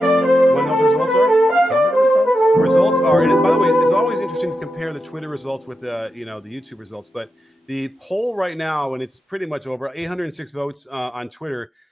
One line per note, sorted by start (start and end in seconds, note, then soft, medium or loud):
0.00 2.51 F3 medium
0.00 2.53 A3 medium
0.00 2.55 C4 medium
0.00 2.56 A4 medium
0.04 0.23 D5 medium
0.25 0.55 C5 medium
0.57 0.67 B4 medium
0.68 0.97 A4 medium
0.99 1.09 C5 medium
1.10 1.29 B4 medium
1.31 1.50 A4 medium
1.52 1.71 F5 medium
1.73 1.92 D5 medium
1.94 2.24 C5 medium
2.26 2.36 B4 medium
2.37 2.66 A4 medium
2.56 3.20 F3 medium
2.56 3.21 A3 soft
2.56 3.22 C4 soft
2.61 3.23 A4 medium
2.68 3.18 C5 medium
3.11 7.96 E3 medium
3.18 8.03 B3 medium
3.18 4.44 B4 loud
3.25 8.07 D4 medium
3.31 8.10 G4 medium